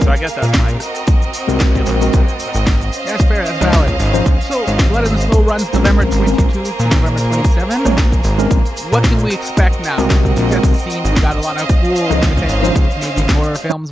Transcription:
Already playing: A#3 G#4 A#4 F5
0.01 A#1, kick, closed hi-hat, shaker
0.16 open hi-hat, shaker
0.27 open hi-hat, shaker
0.42 A#2, closed hi-hat, shaker
0.54 kick, snare, closed hi-hat, shaker
0.68 closed hi-hat, shaker
0.80 C4 F#4 D#5, cross-stick, open hi-hat, shaker
0.95 closed hi-hat, shaker
1.07 kick, closed hi-hat, shaker
1.22 shaker
1.33 open hi-hat, shaker
1.48 C2 G#3 C4 F#4 A#4, shaker
1.60 kick, snare, closed hi-hat, shaker
1.75 kick, shaker
1.86 A#1, open hi-hat, shaker
2.01 G#3 C4 F#4 A#4, closed hi-hat, shaker
2.13 C2, kick, closed hi-hat, shaker
2.28 closed hi-hat, shaker
2.39 open hi-hat, shaker
2.54 G#1, closed hi-hat, shaker
2.55 shaker
2.67 kick, snare, closed hi-hat, shaker
2.81 closed hi-hat, shaker
2.93 C#4 C5 F5, open hi-hat, shaker
3.07 closed hi-hat, shaker
3.09 shaker
3.19 kick, closed hi-hat, shaker
3.20 shaker
3.35 shaker
3.46 open hi-hat, shaker
3.61 C#2 F3 C#4 D#4 D#5, cross-stick, closed hi-hat, shaker
3.73 kick, snare, closed hi-hat, shaker
3.88 kick, closed hi-hat, shaker
4.00 G#1, open hi-hat, shaker
4.13 F3 C#4 D#4 C5, closed hi-hat, shaker
4.25 C#2, kick, closed hi-hat, shaker
4.41 open hi-hat, shaker
4.51 open hi-hat, shaker
4.67 G#1, closed hi-hat, shaker
4.78 kick, snare, closed hi-hat, shaker
4.80 shaker
4.94 closed hi-hat, shaker
5.05 cross-stick, open hi-hat, shaker
5.20 closed hi-hat, shaker
5.32 A#3 G#4 A#4, kick, closed hi-hat, shaker
5.48 shaker
5.59 open hi-hat, shaker
5.73 A#1 G#3 C4 C#4 A#4, shaker
5.75 shaker
5.85 kick, snare, closed hi-hat, shaker
6.00 kick, shaker
6.12 G#1, open hi-hat, shaker
6.26 G#3 C4 C#4 A#4, closed hi-hat, shaker
6.38 A#1, kick, closed hi-hat, shaker
6.53 closed hi-hat, shaker
6.65 open hi-hat, shaker
6.79 A#2, closed hi-hat, shaker
6.91 kick, snare, closed hi-hat, shaker
7.06 closed hi-hat, shaker
7.17 open hi-hat, shaker
7.32 closed hi-hat, shaker
7.44 kick, closed hi-hat, shaker
7.60 shaker
7.71 open hi-hat, shaker
7.85 A#1 G#3 C4 C#4 C#5, cross-stick, shaker
7.98 kick, snare, closed hi-hat, shaker
8.12 kick, shaker
8.24 G#1, open hi-hat, shaker
8.38 G#3 C4 C#4 A#4, closed hi-hat, shaker
8.51 A#1, kick, closed hi-hat, shaker
8.65 open hi-hat, shaker
8.77 open hi-hat, shaker
8.92 A#2, closed hi-hat, shaker
9.04 kick, snare, closed hi-hat, shaker
9.19 closed hi-hat, shaker
9.30 C4 F#4 A#4 D#5, cross-stick, open hi-hat, shaker
9.45 closed hi-hat, shaker
9.57 kick, closed hi-hat, shaker
9.73 shaker
9.84 open hi-hat, shaker
9.98 C2 G#3 C4 F#4 A#4, shaker
10.10 kick, snare, closed hi-hat, shaker
10.25 kick, shaker
10.36 A#1, open hi-hat, shaker
10.51 G#3 C4 F#4 A#4, closed hi-hat, shaker
10.63 C2, kick, closed hi-hat, shaker
10.78 closed hi-hat, shaker
10.90 open hi-hat, shaker
11.04 G#1, closed hi-hat, shaker
11.16 kick, snare, closed hi-hat, shaker
11.31 closed hi-hat, shaker
11.42 C#4 C5 F5, open hi-hat, shaker
11.58 closed hi-hat, shaker
11.69 kick, closed hi-hat, shaker
11.85 shaker
11.96 open hi-hat, shaker
12.10 C#2 F3 C#4 D#4 D#5, cross-stick, closed hi-hat, shaker
12.23 kick, snare, closed hi-hat, shaker
12.37 kick, closed hi-hat, shaker
12.49 G#1, open hi-hat, shaker
12.63 F3 C#4 D#4 C5, closed hi-hat, shaker
12.76 C#2, kick, closed hi-hat, shaker
12.90 open hi-hat, shaker
13.02 snare, open hi-hat, shaker
13.16 G#1, closed hi-hat, shaker
13.18 shaker
13.29 kick, snare, closed hi-hat, shaker
13.43 closed hi-hat, shaker
13.55 cross-stick, open hi-hat, shaker
13.69 F3

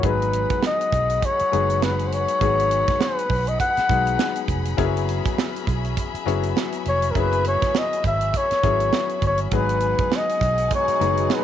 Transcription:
0.03 G#1 F#3 G#3 B3 D#4 G#4 B4 F#5 B5, kick, closed hi-hat
0.22 closed hi-hat
0.33 closed hi-hat
0.50 muted fingered electric bass stroke, kick, closed hi-hat
0.63 D#5, snare
0.81 closed hi-hat
0.92 B1, kick, closed hi-hat
1.10 closed hi-hat
1.22 C#5, kick, closed hi-hat
1.39 muted fingered electric bass stroke, closed hi-hat
1.52 F#1 F#3 G#3 B3 D#4 G#4, closed hi-hat
1.70 closed hi-hat
1.82 B4, snare
1.99 closed hi-hat
2.07 C5
2.12 C#5, closed hi-hat
2.28 closed hi-hat
2.41 G#1 F#3 G#3 B3 D#4 G#4, kick, closed hi-hat
2.60 closed hi-hat
2.71 closed hi-hat
2.88 muted fingered electric bass stroke, kick, snare, closed hi-hat
3.01 B4, snare
3.19 closed hi-hat
3.30 B1, kick, open hi-hat
3.47 D#5, closed hi-hat
3.60 F#5, kick, closed hi-hat
3.77 muted fingered electric bass stroke, snare, closed hi-hat
3.89 B1 F#3 G#3 B3 D#4 G#4, kick, closed hi-hat
4.07 closed hi-hat
4.19 snare
4.36 closed hi-hat
4.48 F1, kick, closed hi-hat
4.65 closed hi-hat
4.77 F#1 F#3 A#3 C#4 E4 G#4 E5, kick, closed hi-hat
4.84 B3
4.97 closed hi-hat
5.09 closed hi-hat
5.25 muted fingered electric bass stroke, kick, closed hi-hat
5.38 snare
5.56 closed hi-hat
5.67 B1, kick, closed hi-hat
5.85 closed hi-hat
5.97 kick, closed hi-hat
6.14 muted fingered electric bass stroke, closed hi-hat
6.26 F#1 F#3 B3 C#4 E4 G#4, closed hi-hat
6.43 closed hi-hat
6.57 snare
6.72 closed hi-hat
6.85 F1 C#5, closed hi-hat
7.02 closed hi-hat
7.11 A#4
7.15 F#1 F#3 A#3 C#4 E4 G#4 B4, kick, closed hi-hat
7.21 B3
7.32 closed hi-hat
7.44 C#5, closed hi-hat
7.62 muted fingered electric bass stroke, kick, snare, closed hi-hat
7.75 D#5, snare
7.93 closed hi-hat
8.04 G#1 E5, kick, closed hi-hat
8.21 closed hi-hat
8.34 C#5, kick, closed hi-hat
8.51 muted fingered electric bass stroke, snare, closed hi-hat
8.63 G#1 F#3 B3 C#4 E4 G#4, kick, closed hi-hat
8.80 closed hi-hat
8.93 snare
9.09 closed hi-hat
9.22 G1, kick, closed hi-hat
9.27 C#5
9.38 closed hi-hat
9.51 G#1 F#3 G#3 B3 D#4 G#4 F#5 G#5, kick, closed hi-hat
9.56 B4
9.69 closed hi-hat
9.80 closed hi-hat
9.98 muted fingered electric bass stroke, kick, closed hi-hat
10.12 snare
10.16 D#5
10.29 closed hi-hat
10.41 B1, kick, closed hi-hat
10.58 closed hi-hat
10.70 B2 G#3 D#4, kick, closed hi-hat
10.75 C#5
10.88 muted fingered electric bass stroke, closed hi-hat
11.00 F#1 F#3 G#3 B3 D#4 G#4, closed hi-hat
11.17 closed hi-hat
11.30 snare
11.34 B4

